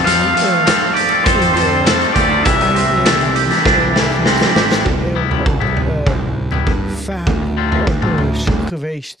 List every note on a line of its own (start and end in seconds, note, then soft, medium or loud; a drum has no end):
0.00 0.65 C4 medium
0.05 0.32 F2 loud
0.05 1.54 F3 medium
0.05 0.64 F3 medium
0.05 0.66 G3 medium
0.05 0.67 C4 medium
0.05 0.67 F4 loud
0.05 0.67 A4 loud
0.05 0.34 F5 loud
0.05 closed hi-hat loud
0.35 1.85 A3 medium
0.35 0.94 F5 loud
0.35 closed hi-hat medium
0.65 1.10 F3 medium
0.65 0.95 G3 medium
0.65 1.25 C4 medium
0.65 0.82 C4 loud
0.65 0.80 F4 medium
0.65 0.79 A4 loud
0.65 snare loud
0.65 closed hi-hat loud
0.80 0.95 C4 medium
0.80 0.95 F4 medium
0.80 0.95 A4 medium
0.94 2.15 G4 medium
0.94 1.26 D5 medium
0.94 muted clean electric guitar stroke soft
0.94 closed hi-hat medium
1.10 1.25 C4 medium
1.10 1.25 F4 medium
1.10 1.26 A4 medium
1.24 2.03 F2 loud
1.24 1.54 G3 medium
1.24 2.75 C4 medium
1.24 1.42 C4 medium
1.24 1.40 F4 medium
1.24 1.38 A4 medium
1.24 1.53 C5 medium
1.24 kick loud
1.24 closed hi-hat loud
1.39 1.55 C4 medium
1.39 1.55 F4 medium
1.39 1.56 A4 medium
1.39 closed hi-hat medium
1.54 2.45 F3 medium
1.54 1.85 G3 medium
1.54 1.85 C4 medium
1.54 1.85 F4 medium
1.54 1.86 A4 medium
1.54 2.11 C5 medium
1.54 closed hi-hat medium
1.84 2.30 F3 medium
1.84 2.14 G3 loud
1.84 2.46 A3 medium
1.84 2.02 C4 loud
1.84 2.00 F4 loud
1.84 1.98 A4 medium
1.84 snare loud
1.84 closed hi-hat loud
2.00 2.15 C4 medium
2.00 2.16 F4 medium
2.00 2.16 A4 medium
2.00 closed hi-hat soft
2.14 2.42 D2 medium
2.14 2.45 G3 medium
2.14 2.32 C4 medium
2.14 2.30 F4 medium
2.14 3.35 G4 medium
2.14 2.28 A4 medium
2.14 2.44 D5 medium
2.14 kick medium
2.14 closed hi-hat medium
2.30 2.45 C4 medium
2.30 2.44 F4 medium
2.30 2.43 A4 medium
2.44 3.49 C2 medium
2.44 3.03 C3 medium
2.44 3.04 E3 medium
2.44 3.94 E3 medium
2.44 3.05 G3 medium
2.44 3.06 D4 medium
2.44 3.06 E4 medium
2.44 4.22 E5 medium
2.44 kick loud
2.44 closed hi-hat loud
2.61 closed hi-hat medium
2.75 4.24 C4 medium
2.75 closed hi-hat medium
3.05 3.50 C3 medium
3.05 3.34 E3 medium
3.05 3.21 G3 loud
3.05 3.64 D4 medium
3.05 3.20 D4 loud
3.05 3.18 E4 loud
3.05 snare loud
3.05 closed hi-hat loud
3.19 3.34 G3 medium
3.19 3.35 D4 medium
3.19 3.35 E4 medium
3.19 closed hi-hat soft
3.35 4.54 G4 medium
3.35 muted clean electric guitar stroke soft
3.35 closed hi-hat medium
3.50 3.64 G3 medium
3.50 3.65 D4 medium
3.50 3.65 E4 medium
3.50 snare soft
3.50 closed hi-hat soft
3.64 4.43 C2 medium
3.64 3.92 E3 medium
3.64 3.81 G3 medium
3.64 4.86 D4 medium
3.64 3.79 D4 medium
3.64 3.78 E4 medium
3.64 kick loud
3.64 snare medium
3.79 3.94 G3 medium
3.79 3.94 D4 medium
3.79 3.95 E4 medium
3.93 4.24 E3 medium
3.93 4.86 E3 medium
3.93 4.24 G3 medium
3.93 4.25 D4 medium
3.93 4.26 E4 medium
3.93 snare medium
4.24 4.70 C3 loud
4.24 4.53 E3 loud
4.24 4.41 G3 loud
4.24 4.86 C4 medium
4.24 4.39 D4 medium
4.24 4.38 E4 medium
4.24 snare medium
4.39 4.54 G3 medium
4.39 4.55 D4 medium
4.39 4.56 E4 medium
4.39 snare medium
4.54 4.82 A1 medium
4.54 4.83 E3 medium
4.54 4.71 G3 medium
4.54 4.70 D4 medium
4.54 4.68 E4 medium
4.54 4.86 G4 medium
4.54 snare loud
4.69 4.85 G3 medium
4.69 4.84 D4 medium
4.69 4.84 E4 medium
4.69 snare loud
4.86 5.38 C2 medium
4.86 kick medium
4.86 floor tom medium
5.01 muted clean electric guitar stroke soft
5.15 5.31 C3 medium
5.15 5.30 G3 medium
5.15 5.30 B3 medium
5.15 5.29 E4 medium
5.31 5.45 C3 medium
5.31 5.45 G3 medium
5.31 5.45 B3 medium
5.31 5.46 E4 medium
5.31 floor tom medium
5.46 5.98 C2 medium
5.46 kick loud
5.60 5.81 C3 soft
5.60 5.81 G3 medium
5.60 5.81 B3 medium
5.60 5.80 E4 medium
5.60 mid tom medium
5.77 floor tom medium
6.06 6.58 C2 medium
6.06 muted clean electric guitar stroke soft
6.06 kick medium
6.06 floor tom medium
6.06 mid tom medium
6.51 6.72 C3 medium
6.51 6.72 G3 medium
6.51 6.71 B3 medium
6.51 6.71 E4 medium
6.51 floor tom medium
6.67 6.93 G2 medium
6.67 kick medium
7.12 muted clean electric guitar stroke soft
7.27 7.79 D2 medium
7.27 kick medium
7.27 floor tom medium
7.42 muted clean electric guitar stroke soft
7.57 7.72 D3 medium
7.57 7.71 A3 medium
7.57 7.71 C4 medium
7.57 7.70 F4 medium
7.72 7.86 D3 medium
7.72 7.86 A3 medium
7.72 7.86 C4 medium
7.72 7.86 F4 medium
7.72 floor tom medium
7.87 8.39 D2 medium
7.87 muted clean electric guitar stroke soft
7.87 kick loud
8.02 8.22 D3 medium
8.02 8.22 A3 medium
8.02 8.22 C4 medium
8.02 8.22 F4 medium
8.02 mid tom medium
8.18 floor tom medium
8.47 8.70 D2 medium
8.47 muted clean electric guitar stroke soft
8.47 kick medium
8.47 floor tom medium
8.47 mid tom medium